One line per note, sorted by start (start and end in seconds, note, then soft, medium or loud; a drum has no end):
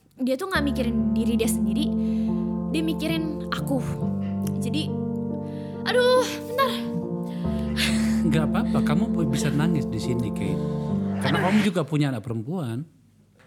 0.55 3.98 D2 soft
0.98 2.68 A2 soft
1.42 2.26 F3 soft
1.84 2.70 A3 soft
2.28 3.14 F3 soft
2.72 3.97 A3 soft
3.15 3.99 F3 soft
3.58 4.00 D3 soft
4.02 7.41 G2 medium
4.44 6.12 D3 soft
4.87 5.72 A#3 soft
5.30 6.15 D4 soft
5.74 6.58 A#3 soft
6.16 7.41 D4 soft
6.59 7.43 A#3 soft
7.02 7.44 F3 soft
7.44 10.86 D2 medium
7.88 9.56 A2 soft
8.31 9.15 F3 soft
8.73 9.58 A3 soft
9.16 10.01 F3 soft
9.60 10.86 A3 soft
10.03 10.87 F3 soft
10.46 10.88 D3 soft
10.89 11.66 G2 medium
10.89 noise sweep medium
11.33 11.66 D3 soft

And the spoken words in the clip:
dia tuh nggak mikirin diri dia sendiri. Dia mikirin aku. Jadi aduh, bentar. Nggak apa-apa, kamu bisa nangis di sini, Kate. Karena Om juga punya anak perempuan.